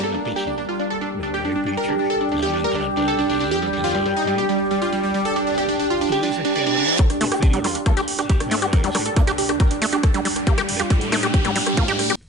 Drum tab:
HH |xx-xxx-xxx-xxx-x|xx-xxx-xxx-xxx-x|xx-xxx-xxx-xxx-x|xx-xxx-xxx-xxx-x|
SD |----------------|----------------|----------------|----------------|
BD |----------------|----------------|----------------|----------------|

HH |xxoxxxoxxxoxxxox|xxoxxxoxxxoxxxox|xxoxxxoxxxoxxxox|
SD |-r-r--r-r--r-r--|r-r--r-r--r-r--r|-r--r-r--r-r--r-|
BD |o---o---o---o---|o---o---o---o---|o---o---o---o---|